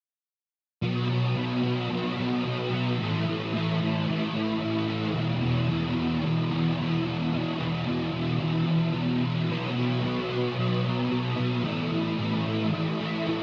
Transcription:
distorted electric guitar
0.82 B2 F#3 B3
1.09 F#3 B3
1.35 B2 F#3 B3
1.62 F#3 B3
1.89 B2 F#3 B3
2.16 B3
2.20 F#3
2.44 B2 F#3 B3
2.70 F#3 B3
2.99 A2 E3 A3
3.25 E3 A3
3.53 A2 E3 A3
3.80 E3 A3
4.07 A2 E3 A3
4.34 E3 A3
4.61 A2 E3 A3
4.87 E3 A3
5.13 E2 B2 E3
5.41 B2 E3
5.68 E2 B2 E3
5.95 B2 E3
6.23 E2 B2 E3
6.50 B2 E3
6.78 E2 B2 E3
7.07 B2 E3
7.33 E2 B2 E3
7.58 B2 E3
7.86 E2 B2
7.90 E3
8.12 B2 E3
8.39 E2 B2 E3
8.65 B2 E3
8.93 E2 B2 E3
9.22 B2 E3
9.48 B2 F#3 B3
9.75 F#3 B3
10.03 B2 F#3 B3
10.30 F#3 B3
10.56 B2 F#3 B3
10.85 F#3 B3
11.09 B2 F#3 B3
11.36 F#3 B3
11.63 A2 E3 A3
11.92 E3 A3
12.18 A2 E3 A3
12.45 E3 A3
12.72 A2 E3 A3
13.00 E3 A3
13.27 A2 E3 A3

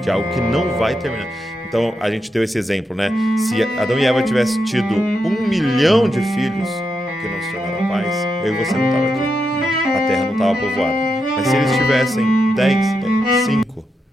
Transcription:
cello
0.05 E2 F3
1.06 E3
3.04 A3
3.51 B3
4.00 C4
4.24 A3
4.72 G3
4.93 G#3
5.14 A3
5.63 B3
5.87 A2
6.13 G3
6.60 F3
7.07 E3
7.55 F3
7.78 G3
8.01 F3
8.49 E3
8.72 C3 C4
9.17 D4
9.61 E4
9.85 C4
10.32 A3
10.54 B3
10.77 C4
11.23 D4
11.45 C3
11.68 B3
12.12 A3
12.58 G3
13.04 A3
13.25 B3
13.48 A3

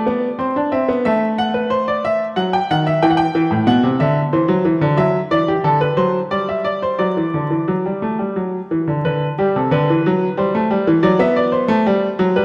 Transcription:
grand piano
Already playing: D5
0.06 B3
0.39 C4 C5
0.56 D4
0.72 C4 E5
0.88 B3
1.05 A3 E5
1.38 F#5
1.54 B4
1.70 C5
1.88 D5
2.05 E5
2.36 F#3 F#5
2.53 G5
2.71 D#3 F#5
2.87 E5
3.02 E3 G5
3.10 F#5
3.17 G5
3.35 E3
3.51 A2
3.67 B2 F#5
3.83 C3
4.00 D3 E5
4.33 E3 C5
4.48 F#3
4.65 E3
4.81 D3
4.97 F#3 E5
5.31 E3 D5
5.48 G4
5.64 D3 A4
5.81 B4
5.97 F#3 C5
6.31 G3 D5
6.49 E5
6.64 D5
6.82 C5
6.99 F#3 D5
7.17 E3
7.34 D3
7.51 E3
7.68 F#3
7.85 G3
8.02 A3
8.19 G3
8.36 F#3
8.71 E3
8.88 D3
9.05 D3 B4
9.38 G3 G4
9.56 C3 A4
9.71 D3 B4
9.90 E3
10.06 F#3
10.37 G3 C5
10.55 A3
10.70 G3
10.87 E3
11.03 F#3 D5
11.19 B3 E5
11.36 D5
11.52 C5
11.68 A3
11.86 G3
12.19 F#3
12.36 G3 B4

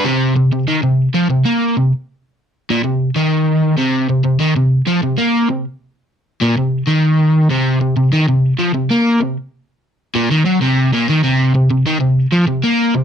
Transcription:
overdriven electric guitar
0.05 C3
0.36 C3
0.53 C3
0.68 D#3
0.83 C3
1.14 F3
1.30 C3
1.45 A#3
1.77 C3
2.70 A#2
2.84 C3
3.16 D#3
3.78 C3
4.09 C3
4.24 C3
4.40 D#3
4.56 C3
4.87 F3
5.03 C3
5.18 A#3
5.49 C3
6.41 A#2
6.57 C3
6.87 D#3
7.50 C3
7.81 C3
7.97 C3
8.13 D#3
8.28 C3
8.59 F3
8.74 C3
8.91 A#3
9.21 C3
10.15 A#2
10.31 D#3
10.46 F#3
10.62 C3
10.93 A#2
11.09 D#3
11.24 C3
11.55 C3
11.70 C3
11.86 D#3
12.01 C3
12.32 F3
12.47 C3
12.63 A#3
12.95 C3

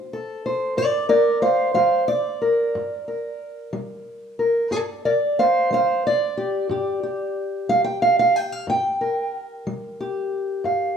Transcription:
steel-string acoustic guitar
Already playing: F#4 C5
0.13 A4
0.46 C5
0.77 G2 A#4 D5
1.09 A#4 D5
1.42 C5 F5
1.74 G3 C5 F5
2.08 D5
2.42 A#4
2.75 G2
3.08 A#4
3.73 G3
4.39 A#4
4.71 G2 A#4 D5
5.05 A#4 D5
5.39 C5 F5
5.71 G3 C5 F5
6.07 D5
6.37 G4
6.69 G2 G4
7.03 G4
7.69 G3 F5
7.84 G5
8.02 F5
8.19 F5
8.36 G5
8.52 F5
8.67 G2 G5
9.01 A#4
9.67 G3
10.00 G4
10.64 G2 F5

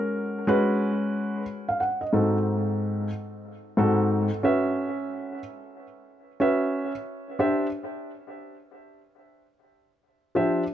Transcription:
grand piano
Already playing: G#3 C#4 F#4 A#4
0.47 G#3 C#4 F#4 B4
1.69 F5
1.80 F#5
2.01 D#5
2.13 G#2 C4 D#4 F#4 A4
3.77 G#2 C4 D#4 F#4 A4
4.43 C#4 F#4 B4 E5
6.40 C#4 F#4 B4 E5
7.39 D4 G4 C5 E5
10.35 F3 D4 G4 C5 E5

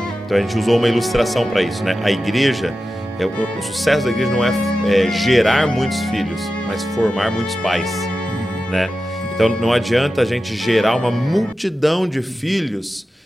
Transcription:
cello
Already playing: F2 G#2 B3 F4
0.10 G#2 D#4
0.31 F#2 A2 C#4 F#4
0.53 A2
0.75 C#3
0.97 F#3
1.19 C#3
1.41 A2
1.62 F#2
1.84 A2
2.05 C#3
2.26 F#3
2.48 C#3
2.70 A2
2.92 F#2
3.13 A2
3.34 C#3 A4
3.55 F#3 B4
3.75 F2 G#3 C#4 C#5
5.02 F5
5.44 G#3 C#4 G#4
5.67 F#5
5.86 F5
6.07 F#5
6.27 G#3 C#4 G#4
6.70 A4
7.14 F#2 F#3 C#4
8.45 A4
8.87 F#3 C#4 C#5
10.60 A2 F#3 C#4 A4
10.83 D5
11.04 C#5
11.26 B4
11.46 F#3 C#4 A4

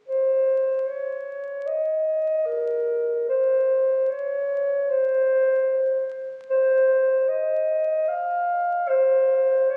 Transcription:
clarinet
0.08 C5
0.87 C#5
1.66 D#5
2.46 A#4
3.29 C5
4.10 C#5
4.90 C5
6.50 C5
7.28 D#5
8.08 F5
8.88 C5
9.70 C#5

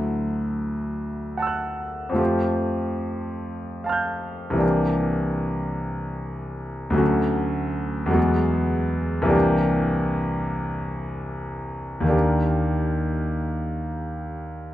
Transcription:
grand piano
Already playing: D2 F#3 A3 E4 F#4
1.37 F#5 A5
1.42 E6
1.47 F#6
2.09 F2 F3
2.14 A3 F4 G4
3.84 F5 A5
3.89 F6 G6
4.50 C2 E3
4.56 A#3 D4 G4
6.90 D2 F#3 A3
6.96 C#4 F#4
8.06 E2 F#3 G#3
8.11 B3 F#4
9.22 C2 E3 A#3
9.28 D4 G4
12.00 D#2 D#3
12.05 A#3 D4
12.10 G4

